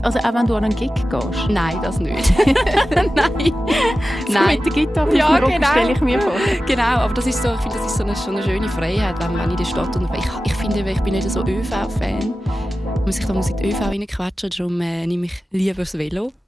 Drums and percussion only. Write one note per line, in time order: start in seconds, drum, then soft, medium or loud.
0.21 closed hi-hat medium
0.46 kick loud
0.71 closed hi-hat medium
0.96 kick loud
1.21 closed hi-hat medium
1.46 kick loud
1.71 closed hi-hat medium
1.84 closed hi-hat soft
1.96 kick loud
2.21 closed hi-hat medium
2.46 kick loud
2.71 closed hi-hat medium
2.96 kick loud
3.21 closed hi-hat medium
3.46 kick loud
3.71 closed hi-hat medium
3.84 closed hi-hat soft
3.96 kick loud
4.21 closed hi-hat medium
4.46 kick loud
4.71 closed hi-hat medium
4.96 kick loud
5.21 closed hi-hat medium
5.46 kick loud
5.71 closed hi-hat medium
5.84 closed hi-hat soft
5.96 kick loud
6.21 closed hi-hat medium
6.46 kick loud
6.71 closed hi-hat medium
6.96 kick loud
7.21 closed hi-hat medium
7.46 kick loud
7.71 closed hi-hat medium
7.84 closed hi-hat soft
7.96 kick loud
8.21 closed hi-hat medium
8.46 kick loud
8.71 closed hi-hat medium
8.96 kick loud
9.21 closed hi-hat medium
9.46 kick loud
9.71 closed hi-hat medium
9.84 closed hi-hat soft
9.96 kick loud
10.21 closed hi-hat medium
10.46 kick loud
10.71 closed hi-hat medium
10.96 kick loud
11.21 closed hi-hat medium
11.46 kick loud
11.71 closed hi-hat medium
11.84 closed hi-hat soft
11.96 kick loud
12.21 closed hi-hat medium
12.46 kick loud
12.71 closed hi-hat medium
12.96 kick loud
13.21 closed hi-hat medium
13.46 kick loud
13.71 closed hi-hat medium
13.84 closed hi-hat soft